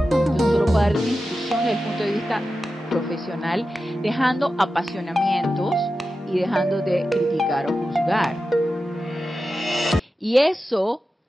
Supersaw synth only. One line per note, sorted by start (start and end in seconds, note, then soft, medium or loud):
0.00 0.93 D#3 medium
0.00 0.93 F3 medium
0.00 0.93 A#3 medium
0.00 0.93 F4 medium
0.95 5.40 D#3 medium
0.95 2.90 A3 medium
0.95 2.90 C4 medium
0.95 2.90 F4 medium
2.91 5.41 F3 medium
2.91 9.88 A#3 medium
2.91 5.41 F4 medium
5.44 7.66 D3 medium
5.44 7.66 G3 medium
5.44 9.88 F4 medium
7.68 9.90 D#3 medium
7.68 9.90 F3 medium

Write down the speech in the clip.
Yo solo puedo dar una instrucción desde el punto de vista profesional, dejando apasionamientos y dejando de criticar o juzgar. Y eso